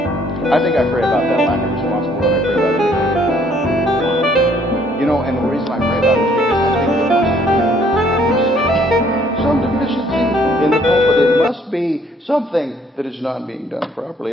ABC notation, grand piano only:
X:1
M:4/4
L:1/8
Q:"Swing" 1/4=167
K:Bblyd
V:1 name="Grand piano"
G,,,2 [E,=B,CD] z [G,,,=B,,]2 [E,B,CD] z | [G,,,=B,,]2 [E,=B,CD] z G,,,2 [E,B,CD] z | G,,,2 [E,=B,CD] z [G,,,=B,,]2 [E,B,CD] z | B,,,2 [A,B,CD] z F,,,2 [A,B,CD] z |
[F,,,A,,]2 [A,B,CD] z F,,,2 [A,B,CD] z | [F,,,A,,]2 [A,B,CD] z F,,,2 [A,B,CD] z | F,,,2 [A,B,CD] z [F,,,A,,]2 [A,B,CD] z | C,,2 [E,=B,CD] z G,,,2 [E,B,CD] z |]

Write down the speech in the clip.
I think I pray about that lack of response more than I pray about anything else. Why? You know, and the reason I pray about it is because I think it must be, it must be some deficiency in the pulpit. It must be something that is not being done properly.